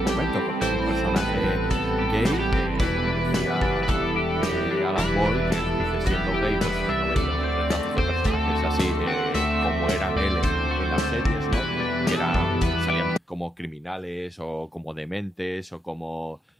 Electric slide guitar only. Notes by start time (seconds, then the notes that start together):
0.08 G4
0.62 C5
1.17 B4
1.71 A4
2.26 G4
2.33 F#4
2.40 G4
2.80 B4
3.35 B4
3.83 B4
3.88 A4
4.43 G4
4.97 B4
5.52 A4
6.07 G4
6.62 B4
6.89 E5
7.16 D5
7.98 C5
8.26 A4
9.08 F#5
9.35 E5
10.17 D5
10.44 C5
11.54 B4
12.09 A4
12.64 B4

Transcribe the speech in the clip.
momento, porque es un personaje gay, eh, como decía eh, Alan Ball, que él dice siendo gay, pues no veía retratos de personajes así eh, como eran él en, en las series, ¿no? Que eran, salían como criminales o como dementes o como